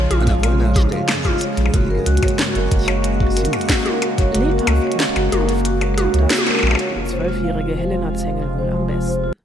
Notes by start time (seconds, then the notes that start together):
Already playing: C#3 F3 G#3 F4
0.11 A#1 F4, closed hi-hat, high tom
0.27 F5, kick, closed hi-hat
0.43 F4, closed hi-hat, percussion blips
0.60 C#5
0.76 F4, kick, closed hi-hat, high tom
0.92 F5, closed hi-hat
1.09 snare, closed hi-hat, percussion blips
1.25 F4, kick, closed hi-hat, high tom
1.41 C#5, closed hi-hat
1.57 A#1, closed hi-hat
1.66 percussion blips
1.74 F#1 A#3 F#4, kick, closed hi-hat
1.90 A#4
2.06 C#2 F#4, closed hi-hat
2.17 closed hi-hat
2.23 C#5, kick, closed hi-hat, percussion blips
2.28 closed hi-hat
2.39 F#4, snare, closed hi-hat
2.55 F#1 A#4, closed hi-hat
2.71 F#1 F#4, kick, closed hi-hat
2.88 C#5, closed hi-hat, percussion blips
3.04 closed hi-hat
3.20 F#4, kick
3.37 A#4, closed hi-hat
3.45 closed hi-hat
3.53 closed hi-hat, percussion blips
3.61 closed hi-hat
3.69 F#4, kick, snare, closed hi-hat
3.86 A#4, closed hi-hat, high tom
4.02 F#4, closed hi-hat, percussion blips
4.18 F#1 C#5, kick, closed hi-hat
4.34 F#1 F#4, closed hi-hat
4.51 A#4
4.59 closed hi-hat
4.67 C#2 F#4, closed hi-hat, percussion blips
4.83 C#5
4.92 closed hi-hat
5.00 snare, closed hi-hat
5.16 F#1 F#4, closed hi-hat, percussion blips
5.32 F#1 A#4, closed hi-hat, high tom
5.49 closed hi-hat
5.65 F#4, closed hi-hat
5.81 A#4, closed hi-hat, percussion blips
5.98 F#4, closed hi-hat, high tom
6.14 C#2 C#5, closed hi-hat
6.30 F#4, snare, closed hi-hat
6.38 high tom
6.46 A#4, closed hi-hat, percussion blips
6.51 percussion blips
6.55 percussion blips
6.59 A#1, percussion blips
6.63 F#4, percussion blips
6.67 percussion blips
6.71 percussion blips
6.75 C#5, percussion blips
6.79 closed hi-hat
6.95 F1 C3 F3 G#3 F4
7.12 C5
7.28 F4
7.44 F5
7.61 F4
7.77 C5
7.93 F4
8.10 F5
8.42 F4
8.58 C5
8.91 F4
9.07 C5
9.24 F4